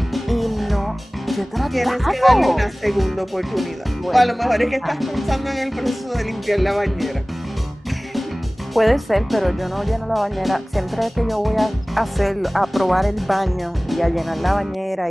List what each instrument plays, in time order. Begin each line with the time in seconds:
0.00 slap bass E2
0.12 snare, closed hi-hat
0.28 slap bass C2, kick
0.41 slap bass G1, open hi-hat
0.56 slap bass G#1, snare
0.70 slap bass A1, kick, closed hi-hat
0.98 closed hi-hat
1.13 slap bass C2, snare
1.27 snare, closed hi-hat
1.42 muted slap bass stroke
1.55 slap bass E2, kick, closed hi-hat
1.71 snare, closed hi-hat
1.84 muted slap bass stroke, closed hi-hat
1.99 slap bass A2, kick
2.13 closed hi-hat
2.28 slap bass A1, kick, closed hi-hat
2.42 snare, closed hi-hat
2.57 slap bass A2, kick
2.71 snare, open hi-hat
2.86 slap bass C#2, snare
2.99 slap bass D2, kick, closed hi-hat
3.28 closed hi-hat
3.43 slap bass C2, snare
3.57 snare, closed hi-hat
3.71 muted slap bass stroke
3.85 slap bass D2, kick, closed hi-hat
4.01 snare
4.13 slap bass F#2
4.42 slap bass D2
4.56 slap bass D2
4.85 slap bass D3
5.00 snare
5.14 slap bass C#2, snare
5.28 slap bass D2, kick, closed hi-hat
5.56 closed hi-hat
5.72 slap bass D2, snare
5.86 snare, closed hi-hat
6.14 slap bass C2, kick, closed hi-hat
6.29 snare
6.42 muted slap bass stroke, closed hi-hat
6.58 slap bass E2, kick
6.70 closed hi-hat
6.86 slap bass F#2, kick
7.00 snare, closed hi-hat
7.15 kick
7.29 slap bass E2, open hi-hat
7.44 slap bass C#2, snare
7.56 slap bass D2, kick, closed hi-hat
7.85 slap bass C2, closed hi-hat
8.01 snare
8.14 muted slap bass stroke, snare, closed hi-hat
8.31 slap bass E2
8.43 kick, closed hi-hat
8.58 slap bass C2, snare, closed hi-hat
8.71 closed hi-hat
8.87 slap bass D2, kick
9.00 closed hi-hat
9.16 slap bass C2, kick
9.30 snare, closed hi-hat
9.44 slap bass D2, kick
9.58 slap bass F1, open hi-hat
9.73 slap bass F#1, snare
9.87 slap bass G1, kick, closed hi-hat
10.15 closed hi-hat
10.31 slap bass G1, snare
10.45 snare, closed hi-hat
10.73 slap bass F1, kick, closed hi-hat
10.88 snare, closed hi-hat
11.01 muted slap bass stroke, closed hi-hat
11.16 slap bass A1, kick
11.29 closed hi-hat
11.45 slap bass B1, kick, closed hi-hat
11.58 snare, closed hi-hat
11.74 kick
11.87 slap bass A1, snare, open hi-hat
12.02 slap bass F#1, snare
12.16 slap bass G1, kick, closed hi-hat
12.44 slap bass F1, closed hi-hat
12.61 snare
12.73 muted slap bass stroke, snare, closed hi-hat
12.89 slap bass A1
13.02 kick, closed hi-hat
13.17 slap bass F1, snare, closed hi-hat
13.31 closed hi-hat
13.46 slap bass G1, kick
13.59 closed hi-hat
13.75 slap bass F1, kick, snare, closed hi-hat
13.89 snare, closed hi-hat
14.04 slap bass G1, kick
14.17 slap bass C2, open hi-hat
14.32 slap bass C#2, snare
14.45 slap bass D2, kick, closed hi-hat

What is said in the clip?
Y no, yo he tratado. tienes que darle una segunda oportunidad. O a lo mejor es que estás pensando en el proceso de limpiar la bañera. Puede ser, pero yo no lleno la bañera. Siempre que yo voy a hacer, a probar el baño y a llenar la bañera